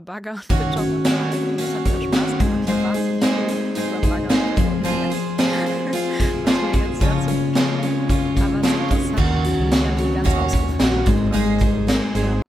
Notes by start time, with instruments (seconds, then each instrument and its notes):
0.49 steel-string acoustic guitar D#3 A#3 C#4 F#4 C#5, kick, closed hi-hat
0.76 steel-string acoustic guitar C#4 F#4 C#5, closed hi-hat
1.04 steel-string acoustic guitar D#3 A#3 C#4 F#4 C#5, snare, closed hi-hat
1.31 steel-string acoustic guitar C#4 F#4 C#5, closed hi-hat
1.58 steel-string acoustic guitar A#3 C#4 F#4 C#5, closed hi-hat
1.85 steel-string acoustic guitar C#4 F#4 C#5, kick, closed hi-hat
2.12 steel-string acoustic guitar D#3 A#3 C#4 F#4 C#5, snare, closed hi-hat
2.40 clean electric guitar G#3, steel-string acoustic guitar D#4 G#4 C5, kick, closed hi-hat
2.67 steel-string acoustic guitar G#3 A#3 D#4 G#4 C5, closed hi-hat
2.94 steel-string acoustic guitar D#4 G#4 C5, closed hi-hat
3.21 steel-string acoustic guitar G#3 A#3 D#4 G#4 C5, snare, closed hi-hat
3.48 steel-string acoustic guitar D#4 G#4 C5, closed hi-hat
3.75 steel-string acoustic guitar A#3 D#4 G#4 C5, closed hi-hat
4.03 steel-string acoustic guitar D#4 G#4 C5, kick, closed hi-hat
4.29 steel-string acoustic guitar G#3 A#3 D#4 G#4 C5, snare, closed hi-hat
4.56 clean electric guitar F3, steel-string acoustic guitar F4 G#4 C5, kick, closed hi-hat
4.84 steel-string acoustic guitar F3 C4 F4 G#4 C5, closed hi-hat
5.10 steel-string acoustic guitar F4 G#4 C5, closed hi-hat
5.38 steel-string acoustic guitar F3 C4 F4 G#4 C5, snare, closed hi-hat
5.66 steel-string acoustic guitar F4 G#4 C5, closed hi-hat
5.93 steel-string acoustic guitar C4 F4 G#4 C5, closed hi-hat
6.20 steel-string acoustic guitar F4 G#4 C5, kick, snare, closed hi-hat
6.46 steel-string acoustic guitar F3 C4 F4 G#4 C5, snare, closed hi-hat
6.73 steel-string acoustic guitar F4 G#4 C5, kick, closed hi-hat
7.00 steel-string acoustic guitar C#3 F3 G#3 C#4 F4 C#5, kick, closed hi-hat
7.28 steel-string acoustic guitar G#3 C#4 F4 C#5, closed hi-hat
7.55 steel-string acoustic guitar C#3 F3 G#3 C#4 F4 C#5, snare, closed hi-hat
7.83 steel-string acoustic guitar G#3 C#4 F4 C#5, closed hi-hat
8.09 steel-string acoustic guitar G#3 C#4 F4 C#5, kick, closed hi-hat
8.36 steel-string acoustic guitar G#3 C#4 F4 C#5, kick, closed hi-hat
8.63 steel-string acoustic guitar C#3 F3 G#3 C#4 F4 C#5, snare, closed hi-hat
8.90 steel-string acoustic guitar G#3 C#4 F4 C#5, clean electric guitar D#4, kick, closed hi-hat
9.04 clean electric guitar F4
9.17 fingered electric bass D#2, steel-string acoustic guitar D#3 A#3 C#4 F#4 C#5, kick, crash
9.44 steel-string acoustic guitar C#4 F#4 C#5, closed hi-hat
9.59 fingered electric bass C#2
9.71 steel-string acoustic guitar A#3 C#4 F#4 C#5, snare, closed hi-hat
9.97 steel-string acoustic guitar C#4 F#4 C#5, closed hi-hat
10.24 fingered electric bass D#2, steel-string acoustic guitar D#3 A#3 C#4 F#4 C#5, kick, closed hi-hat
10.51 fingered electric bass D#2, steel-string acoustic guitar C#4 F#4 C#5, kick, closed hi-hat
10.79 fingered electric bass A#1, steel-string acoustic guitar A#3 C#4 F#4 C#5, snare, closed hi-hat
11.06 fingered electric bass G#1, clean electric guitar G#3, steel-string acoustic guitar D#4 G#4 C5, kick, closed hi-hat
11.33 fingered electric bass G#1, steel-string acoustic guitar G#3 A#3 D#4 G#4 C5, closed hi-hat
11.61 steel-string acoustic guitar D#4 G#4 C5, kick, closed hi-hat
11.87 steel-string acoustic guitar A#3 D#4 G#4 C5, clean electric guitar A#4, snare, closed hi-hat
12.02 clean electric guitar C5
12.15 fingered electric bass G#1, steel-string acoustic guitar D#4 G#4 C5, closed hi-hat